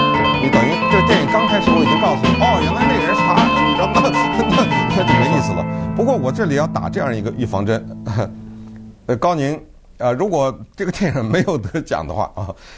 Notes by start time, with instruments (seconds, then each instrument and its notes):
Already playing: fingered electric bass D3, clean electric guitar D3 A3 F4 C5
0.00 clean electric guitar D4
0.14 clean electric guitar A2 A4, kick, low conga, low agogo
0.24 clean electric guitar C5
0.34 clean electric guitar B4, kick, low conga
0.43 clean electric guitar A4
0.53 fingered electric bass A2, clean electric guitar A2 A4, kick, closed hi-hat, high conga, low conga, low agogo
0.63 clean electric guitar A4
0.71 clean electric guitar E4 B4, closed hi-hat
0.82 clean electric guitar C5, low conga
0.90 fingered electric bass E2, clean electric guitar C5, closed hi-hat, low agogo
1.10 fingered electric bass A2, clean electric guitar E3 C4 A4, snare, closed hi-hat, high conga, low conga
1.21 muted clean electric guitar stroke
1.28 clean electric guitar E4, closed hi-hat, low agogo
1.39 clean electric guitar C5, low conga
1.48 fingered electric bass A2, clean electric guitar C4 A4, closed hi-hat
1.67 fingered electric bass A2, clean electric guitar A2 C5, kick, closed hi-hat, high conga, low conga
1.76 clean electric guitar B4
1.85 clean electric guitar E4 C5, closed hi-hat, low agogo
1.96 clean electric guitar A4, low conga
2.05 fingered electric bass A2, clean electric guitar G4, closed hi-hat
2.15 muted clean electric guitar stroke
2.23 fingered electric bass E2, clean electric guitar E3 C4 C5, snare, closed hi-hat, high conga, low conga
2.34 clean electric guitar B4
2.42 clean electric guitar G4 A4, closed hi-hat, low conga, low agogo
2.54 low conga
2.61 clean electric guitar C4 B4, kick, closed hi-hat
2.70 clean electric guitar A4
2.80 fingered electric bass D2, clean electric guitar D3 A3 D4 F4 A4, kick, closed hi-hat, high conga, low conga, low agogo
2.89 clean electric guitar A4
2.99 clean electric guitar E4 B4, closed hi-hat
3.09 clean electric guitar C5, low conga
3.18 fingered electric bass A1, clean electric guitar C5, closed hi-hat, low agogo
3.37 fingered electric bass D2, clean electric guitar A3 F4 A4, snare, closed hi-hat, high conga, low conga
3.46 clean electric guitar C5
3.56 clean electric guitar F4, closed hi-hat, low agogo
3.65 clean electric guitar C5, low conga
3.75 fingered electric bass D2, clean electric guitar F4 A4, closed hi-hat
3.94 fingered electric bass D3, clean electric guitar D3 C5, kick, closed hi-hat, high conga, low conga
4.05 clean electric guitar B4
4.13 clean electric guitar F4 C5, closed hi-hat, low agogo
4.23 clean electric guitar A4, low conga
4.33 fingered electric bass D2, clean electric guitar G4, closed hi-hat
4.42 clean electric guitar A4
4.52 fingered electric bass A1, clean electric guitar A3 C5, muted clean electric guitar stroke, snare, closed hi-hat, high conga, low conga
4.62 clean electric guitar B4
4.71 clean electric guitar A4, closed hi-hat, low conga, low agogo
4.75 clean electric guitar G4
4.80 low conga
4.90 clean electric guitar F4 B4, kick, closed hi-hat
5.00 clean electric guitar A4
5.08 fingered electric bass A1, clean electric guitar A2 A4, kick, snare, high conga, low agogo
5.13 clean electric guitar E3 A3 C4 C5
5.18 clean electric guitar E4 E5 A5